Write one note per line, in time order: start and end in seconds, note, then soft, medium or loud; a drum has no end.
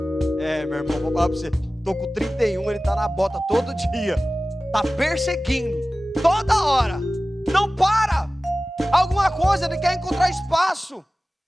0.00 0.21 D#2 loud
0.00 0.82 D#4 medium
0.00 0.82 F#4 medium
0.00 0.83 A#4 medium
0.00 0.83 C#5 medium
0.21 0.84 B1 loud
0.21 kick loud
0.21 closed hi-hat medium
0.55 shaker soft
0.85 1.50 A1 medium
0.85 1.36 D#4 medium
0.85 1.37 F#4 medium
0.85 1.37 A#4 medium
0.85 1.37 B4 medium
0.85 closed hi-hat medium
0.89 snare loud
1.20 kick medium
1.20 shaker medium
1.53 2.16 A#1 loud
1.53 kick loud
1.53 closed hi-hat medium
1.86 2.01 C5 medium
1.86 shaker medium
2.18 2.81 C2 medium
2.18 2.65 C#5 medium
2.18 snare loud
2.18 closed hi-hat medium
2.52 shaker medium
2.64 2.84 D#5 loud
2.84 3.36 C#2 medium
2.84 3.27 F5 loud
2.84 kick medium
2.84 closed hi-hat medium
3.18 closed hi-hat medium
3.18 shaker medium
3.30 3.50 G5 loud
3.39 muted fretless electric bass stroke soft
3.51 4.14 F2 medium
3.51 3.97 F5 loud
3.51 snare loud
3.51 closed hi-hat medium
3.84 kick medium
3.84 shaker medium
3.96 4.57 D#5 medium
4.17 4.79 A#1 loud
4.17 kick loud
4.17 closed hi-hat medium
4.50 shaker medium
4.61 5.02 C#5 medium
4.82 5.46 C#2 loud
4.82 snare loud
4.82 closed hi-hat medium
5.04 5.50 C5 medium
5.16 shaker medium
5.48 6.11 C2 medium
5.48 5.94 A#4 medium
5.48 kick medium
5.48 closed hi-hat medium
5.82 shaker medium
5.92 6.38 G#4 medium
6.15 6.77 A1 loud
6.15 snare loud
6.15 closed hi-hat medium
6.36 6.82 G4 medium
6.48 kick medium
6.48 closed hi-hat medium
6.48 shaker medium
6.80 7.43 A#1 loud
6.80 7.03 F4 medium
6.80 kick loud
6.80 closed hi-hat medium
7.02 7.64 G4 medium
7.14 shaker medium
7.46 8.09 C2 loud
7.46 snare loud
7.46 closed hi-hat medium
7.79 shaker medium
8.12 8.64 C#2 medium
8.12 kick loud
8.12 closed hi-hat medium
8.44 9.18 F5 loud
8.44 shaker medium
8.67 muted fretless electric bass stroke soft
8.78 9.41 A1 loud
8.78 snare loud
8.78 closed hi-hat medium
9.11 kick medium
9.11 closed hi-hat medium
9.11 shaker medium
9.22 9.45 D#5 medium
9.43 10.07 A#1 loud
9.43 9.66 C#5 medium
9.43 kick loud
9.43 closed hi-hat medium
9.65 9.86 D#5 medium
9.77 shaker medium
9.87 10.10 F5 loud
10.09 10.57 C2 loud
10.09 10.19 G5 medium
10.09 snare loud
10.09 closed hi-hat medium
10.32 10.55 G#5 loud
10.43 shaker medium
10.53 10.57 G5 loud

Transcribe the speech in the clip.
É, meu irmão, vou falar para você. Estou com 31, ele está na bota todo dia. Está perseguindo, toda hora. Não para. Alguma coisa, ele quer encontrar espaço.